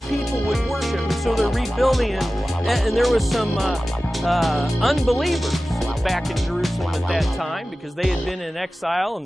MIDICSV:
0, 0, Header, 1, 7, 480
1, 0, Start_track
1, 0, Key_signature, -5, "minor"
1, 0, Tempo, 555556
1, 462, Time_signature, 4, 2, 24, 8
1, 7936, End_track
2, 0, Start_track
2, 0, Title_t, "Tonewheel organ"
2, 0, Program_c, 0, 16
2, 0, Note_on_c, 0, 61, 85
2, 0, Note_on_c, 0, 65, 77
2, 0, Note_on_c, 0, 68, 78
2, 0, Note_on_c, 0, 72, 91
2, 810, Note_off_c, 0, 61, 0
2, 810, Note_off_c, 0, 65, 0
2, 810, Note_off_c, 0, 72, 0
2, 811, Note_off_c, 0, 68, 0
2, 844, Note_on_c, 0, 61, 73
2, 844, Note_on_c, 0, 65, 70
2, 845, Note_on_c, 0, 68, 66
2, 845, Note_on_c, 0, 72, 84
2, 909, Note_off_c, 0, 61, 0
2, 909, Note_off_c, 0, 65, 0
2, 910, Note_off_c, 0, 68, 0
2, 910, Note_off_c, 0, 72, 0
2, 1186, Note_on_c, 0, 65, 76
2, 1186, Note_on_c, 0, 72, 93
2, 1187, Note_on_c, 0, 61, 87
2, 1187, Note_on_c, 0, 68, 81
2, 1274, Note_off_c, 0, 65, 0
2, 1274, Note_off_c, 0, 68, 0
2, 1274, Note_off_c, 0, 72, 0
2, 1275, Note_off_c, 0, 61, 0
2, 1665, Note_on_c, 0, 65, 94
2, 1665, Note_on_c, 0, 68, 91
2, 1665, Note_on_c, 0, 72, 115
2, 1667, Note_on_c, 0, 61, 97
2, 1754, Note_off_c, 0, 65, 0
2, 1754, Note_off_c, 0, 68, 0
2, 1754, Note_off_c, 0, 72, 0
2, 1755, Note_off_c, 0, 61, 0
2, 2283, Note_on_c, 0, 61, 85
2, 2284, Note_on_c, 0, 68, 77
2, 2284, Note_on_c, 0, 72, 93
2, 2285, Note_on_c, 0, 65, 82
2, 2728, Note_off_c, 0, 61, 0
2, 2729, Note_off_c, 0, 65, 0
2, 2729, Note_off_c, 0, 68, 0
2, 2729, Note_off_c, 0, 72, 0
2, 2760, Note_on_c, 0, 61, 108
2, 2760, Note_on_c, 0, 68, 89
2, 2761, Note_on_c, 0, 65, 99
2, 2761, Note_on_c, 0, 72, 114
2, 3078, Note_off_c, 0, 61, 0
2, 3078, Note_off_c, 0, 68, 0
2, 3078, Note_off_c, 0, 72, 0
2, 3079, Note_off_c, 0, 65, 0
2, 3103, Note_on_c, 0, 61, 83
2, 3103, Note_on_c, 0, 65, 78
2, 3104, Note_on_c, 0, 68, 78
2, 3104, Note_on_c, 0, 72, 101
2, 3245, Note_off_c, 0, 61, 0
2, 3245, Note_off_c, 0, 65, 0
2, 3245, Note_off_c, 0, 68, 0
2, 3245, Note_off_c, 0, 72, 0
2, 3580, Note_on_c, 0, 61, 78
2, 3581, Note_on_c, 0, 65, 74
2, 3581, Note_on_c, 0, 72, 88
2, 3582, Note_on_c, 0, 68, 78
2, 3671, Note_off_c, 0, 61, 0
2, 3672, Note_off_c, 0, 65, 0
2, 3672, Note_off_c, 0, 68, 0
2, 3672, Note_off_c, 0, 72, 0
2, 3823, Note_on_c, 0, 61, 85
2, 3823, Note_on_c, 0, 65, 77
2, 3823, Note_on_c, 0, 68, 78
2, 3823, Note_on_c, 0, 72, 96
2, 4647, Note_off_c, 0, 61, 0
2, 4647, Note_off_c, 0, 65, 0
2, 4647, Note_off_c, 0, 68, 0
2, 4647, Note_off_c, 0, 72, 0
2, 4678, Note_on_c, 0, 65, 70
2, 4679, Note_on_c, 0, 61, 77
2, 4679, Note_on_c, 0, 68, 72
2, 4679, Note_on_c, 0, 72, 84
2, 4746, Note_off_c, 0, 65, 0
2, 4746, Note_off_c, 0, 68, 0
2, 4747, Note_off_c, 0, 61, 0
2, 4747, Note_off_c, 0, 72, 0
2, 5019, Note_on_c, 0, 68, 84
2, 5020, Note_on_c, 0, 61, 87
2, 5021, Note_on_c, 0, 65, 80
2, 5021, Note_on_c, 0, 72, 95
2, 5110, Note_off_c, 0, 68, 0
2, 5111, Note_off_c, 0, 61, 0
2, 5111, Note_off_c, 0, 65, 0
2, 5112, Note_off_c, 0, 72, 0
2, 5500, Note_on_c, 0, 65, 88
2, 5501, Note_on_c, 0, 61, 99
2, 5501, Note_on_c, 0, 72, 117
2, 5502, Note_on_c, 0, 68, 98
2, 5591, Note_off_c, 0, 61, 0
2, 5591, Note_off_c, 0, 65, 0
2, 5592, Note_off_c, 0, 68, 0
2, 5592, Note_off_c, 0, 72, 0
2, 6117, Note_on_c, 0, 61, 88
2, 6117, Note_on_c, 0, 65, 84
2, 6117, Note_on_c, 0, 68, 83
2, 6117, Note_on_c, 0, 72, 95
2, 6208, Note_off_c, 0, 68, 0
2, 6209, Note_off_c, 0, 65, 0
2, 6210, Note_off_c, 0, 61, 0
2, 6210, Note_off_c, 0, 72, 0
2, 6219, Note_on_c, 0, 68, 81
2, 6220, Note_on_c, 0, 61, 84
2, 6220, Note_on_c, 0, 65, 79
2, 6220, Note_on_c, 0, 72, 92
2, 6367, Note_off_c, 0, 68, 0
2, 6368, Note_off_c, 0, 61, 0
2, 6368, Note_off_c, 0, 65, 0
2, 6368, Note_off_c, 0, 72, 0
2, 6939, Note_on_c, 0, 61, 86
2, 6940, Note_on_c, 0, 65, 75
2, 6940, Note_on_c, 0, 68, 79
2, 6941, Note_on_c, 0, 72, 99
2, 7126, Note_off_c, 0, 61, 0
2, 7126, Note_off_c, 0, 65, 0
2, 7126, Note_off_c, 0, 68, 0
2, 7127, Note_off_c, 0, 72, 0
2, 7936, End_track
3, 0, Start_track
3, 0, Title_t, "String section"
3, 0, Program_c, 1, 48
3, 0, Note_on_c, 1, 49, 78
3, 0, Note_on_c, 1, 68, 92
3, 2375, Note_off_c, 1, 68, 0
3, 2382, Note_on_c, 1, 63, 87
3, 6192, Note_off_c, 1, 49, 0
3, 6215, Note_off_c, 1, 63, 0
3, 6223, Note_on_c, 1, 58, 64
3, 6224, Note_on_c, 1, 49, 68
3, 6224, Note_on_c, 1, 68, 78
3, 6446, Note_off_c, 1, 49, 0
3, 6446, Note_off_c, 1, 58, 0
3, 6446, Note_off_c, 1, 68, 0
3, 7936, End_track
4, 0, Start_track
4, 0, Title_t, "Tenor saxophone"
4, 0, Program_c, 2, 66
4, 460, Note_on_c, 2, 58, 93
4, 601, Note_off_c, 2, 58, 0
4, 700, Note_on_c, 2, 58, 95
4, 811, Note_off_c, 2, 58, 0
4, 840, Note_on_c, 2, 58, 94
4, 905, Note_off_c, 2, 58, 0
4, 939, Note_on_c, 2, 58, 82
4, 1028, Note_off_c, 2, 58, 0
4, 7936, End_track
5, 0, Start_track
5, 0, Title_t, "Slap bass"
5, 0, Program_c, 3, 36
5, 0, Note_on_c, 3, 34, 94
5, 340, Note_off_c, 3, 34, 0
5, 368, Note_on_c, 3, 39, 107
5, 1062, Note_off_c, 3, 39, 0
5, 2761, Note_on_c, 3, 32, 100
5, 3087, Note_off_c, 3, 32, 0
5, 3485, Note_on_c, 3, 34, 99
5, 3809, Note_off_c, 3, 34, 0
5, 3828, Note_on_c, 3, 34, 95
5, 4180, Note_off_c, 3, 34, 0
5, 4202, Note_on_c, 3, 39, 106
5, 4899, Note_off_c, 3, 39, 0
5, 4923, Note_on_c, 3, 34, 98
5, 5008, Note_off_c, 3, 34, 0
5, 5264, Note_on_c, 3, 34, 95
5, 5378, Note_off_c, 3, 34, 0
5, 5402, Note_on_c, 3, 34, 94
5, 5859, Note_off_c, 3, 34, 0
5, 7936, End_track
6, 0, Start_track
6, 0, Title_t, "Wobble bass"
6, 0, Program_c, 4, 39
6, 1083, Note_on_c, 4, 34, 99
6, 1779, Note_off_c, 4, 34, 0
6, 1802, Note_on_c, 4, 32, 94
6, 2127, Note_off_c, 4, 32, 0
6, 2146, Note_on_c, 4, 41, 101
6, 2368, Note_off_c, 4, 41, 0
6, 2380, Note_on_c, 4, 34, 103
6, 2496, Note_off_c, 4, 34, 0
6, 2526, Note_on_c, 4, 34, 93
6, 2741, Note_off_c, 4, 34, 0
6, 3101, Note_on_c, 4, 34, 89
6, 3457, Note_off_c, 4, 34, 0
6, 5020, Note_on_c, 4, 34, 98
6, 5245, Note_off_c, 4, 34, 0
6, 5881, Note_on_c, 4, 41, 104
6, 6207, Note_off_c, 4, 41, 0
6, 6220, Note_on_c, 4, 34, 101
6, 6368, Note_off_c, 4, 34, 0
6, 6943, Note_on_c, 4, 34, 94
6, 7166, Note_off_c, 4, 34, 0
6, 7936, End_track
7, 0, Start_track
7, 0, Title_t, "Drums"
7, 233, Note_on_c, 9, 42, 86
7, 320, Note_off_c, 9, 42, 0
7, 465, Note_on_c, 9, 36, 115
7, 475, Note_on_c, 9, 42, 83
7, 551, Note_off_c, 9, 36, 0
7, 561, Note_off_c, 9, 42, 0
7, 706, Note_on_c, 9, 82, 78
7, 709, Note_on_c, 9, 37, 40
7, 717, Note_on_c, 9, 42, 73
7, 792, Note_off_c, 9, 82, 0
7, 796, Note_off_c, 9, 37, 0
7, 804, Note_off_c, 9, 42, 0
7, 954, Note_on_c, 9, 38, 117
7, 954, Note_on_c, 9, 42, 87
7, 1040, Note_off_c, 9, 38, 0
7, 1041, Note_off_c, 9, 42, 0
7, 1186, Note_on_c, 9, 42, 76
7, 1272, Note_off_c, 9, 42, 0
7, 1321, Note_on_c, 9, 36, 61
7, 1326, Note_on_c, 9, 42, 55
7, 1407, Note_off_c, 9, 36, 0
7, 1413, Note_off_c, 9, 42, 0
7, 1427, Note_on_c, 9, 42, 81
7, 1513, Note_off_c, 9, 42, 0
7, 1663, Note_on_c, 9, 36, 100
7, 1666, Note_on_c, 9, 42, 67
7, 1670, Note_on_c, 9, 82, 81
7, 1749, Note_off_c, 9, 36, 0
7, 1753, Note_off_c, 9, 42, 0
7, 1757, Note_off_c, 9, 82, 0
7, 1907, Note_on_c, 9, 42, 89
7, 1908, Note_on_c, 9, 37, 40
7, 1910, Note_on_c, 9, 38, 118
7, 1993, Note_off_c, 9, 42, 0
7, 1994, Note_off_c, 9, 37, 0
7, 1997, Note_off_c, 9, 38, 0
7, 2045, Note_on_c, 9, 37, 41
7, 2131, Note_off_c, 9, 37, 0
7, 2143, Note_on_c, 9, 42, 82
7, 2230, Note_off_c, 9, 42, 0
7, 2381, Note_on_c, 9, 36, 115
7, 2381, Note_on_c, 9, 42, 94
7, 2467, Note_off_c, 9, 42, 0
7, 2468, Note_off_c, 9, 36, 0
7, 2624, Note_on_c, 9, 37, 40
7, 2629, Note_on_c, 9, 82, 78
7, 2632, Note_on_c, 9, 42, 74
7, 2710, Note_off_c, 9, 37, 0
7, 2715, Note_off_c, 9, 82, 0
7, 2719, Note_off_c, 9, 42, 0
7, 2758, Note_on_c, 9, 36, 98
7, 2844, Note_off_c, 9, 36, 0
7, 2863, Note_on_c, 9, 38, 120
7, 2867, Note_on_c, 9, 42, 94
7, 2950, Note_off_c, 9, 38, 0
7, 2954, Note_off_c, 9, 42, 0
7, 3108, Note_on_c, 9, 42, 70
7, 3194, Note_off_c, 9, 42, 0
7, 3239, Note_on_c, 9, 42, 50
7, 3325, Note_off_c, 9, 42, 0
7, 3346, Note_on_c, 9, 42, 84
7, 3432, Note_off_c, 9, 42, 0
7, 3579, Note_on_c, 9, 82, 73
7, 3582, Note_on_c, 9, 42, 77
7, 3665, Note_off_c, 9, 82, 0
7, 3668, Note_off_c, 9, 42, 0
7, 3722, Note_on_c, 9, 37, 36
7, 3809, Note_off_c, 9, 37, 0
7, 3820, Note_on_c, 9, 42, 83
7, 3822, Note_on_c, 9, 38, 111
7, 3906, Note_off_c, 9, 42, 0
7, 3908, Note_off_c, 9, 38, 0
7, 4054, Note_on_c, 9, 42, 82
7, 4141, Note_off_c, 9, 42, 0
7, 4298, Note_on_c, 9, 36, 115
7, 4303, Note_on_c, 9, 42, 94
7, 4385, Note_off_c, 9, 36, 0
7, 4390, Note_off_c, 9, 42, 0
7, 4541, Note_on_c, 9, 37, 40
7, 4545, Note_on_c, 9, 82, 36
7, 4547, Note_on_c, 9, 42, 84
7, 4590, Note_off_c, 9, 82, 0
7, 4590, Note_on_c, 9, 82, 43
7, 4623, Note_off_c, 9, 82, 0
7, 4623, Note_on_c, 9, 82, 50
7, 4628, Note_off_c, 9, 37, 0
7, 4634, Note_off_c, 9, 42, 0
7, 4683, Note_off_c, 9, 82, 0
7, 4683, Note_on_c, 9, 82, 59
7, 4706, Note_off_c, 9, 82, 0
7, 4706, Note_on_c, 9, 82, 66
7, 4752, Note_off_c, 9, 82, 0
7, 4752, Note_on_c, 9, 82, 70
7, 4778, Note_on_c, 9, 38, 114
7, 4783, Note_on_c, 9, 42, 96
7, 4838, Note_off_c, 9, 82, 0
7, 4865, Note_off_c, 9, 38, 0
7, 4869, Note_off_c, 9, 42, 0
7, 5025, Note_on_c, 9, 42, 76
7, 5112, Note_off_c, 9, 42, 0
7, 5155, Note_on_c, 9, 36, 64
7, 5157, Note_on_c, 9, 42, 48
7, 5241, Note_off_c, 9, 36, 0
7, 5244, Note_off_c, 9, 42, 0
7, 5262, Note_on_c, 9, 42, 86
7, 5348, Note_off_c, 9, 42, 0
7, 5395, Note_on_c, 9, 38, 34
7, 5400, Note_on_c, 9, 42, 62
7, 5482, Note_off_c, 9, 38, 0
7, 5486, Note_off_c, 9, 42, 0
7, 5498, Note_on_c, 9, 36, 99
7, 5501, Note_on_c, 9, 42, 70
7, 5503, Note_on_c, 9, 82, 80
7, 5584, Note_off_c, 9, 36, 0
7, 5587, Note_off_c, 9, 42, 0
7, 5590, Note_off_c, 9, 82, 0
7, 5735, Note_on_c, 9, 38, 103
7, 5741, Note_on_c, 9, 37, 39
7, 5743, Note_on_c, 9, 42, 83
7, 5821, Note_off_c, 9, 38, 0
7, 5828, Note_off_c, 9, 37, 0
7, 5830, Note_off_c, 9, 42, 0
7, 5878, Note_on_c, 9, 37, 41
7, 5965, Note_off_c, 9, 37, 0
7, 5990, Note_on_c, 9, 42, 76
7, 6077, Note_off_c, 9, 42, 0
7, 6220, Note_on_c, 9, 36, 119
7, 6224, Note_on_c, 9, 38, 84
7, 6306, Note_off_c, 9, 36, 0
7, 6310, Note_off_c, 9, 38, 0
7, 6940, Note_on_c, 9, 36, 122
7, 6941, Note_on_c, 9, 49, 84
7, 7027, Note_off_c, 9, 36, 0
7, 7027, Note_off_c, 9, 49, 0
7, 7936, End_track
0, 0, End_of_file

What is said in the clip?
people would worship. And so they're rebuilding. And, and there was some uh, uh, unbelievers back in Jerusalem at that time because they had been in exile and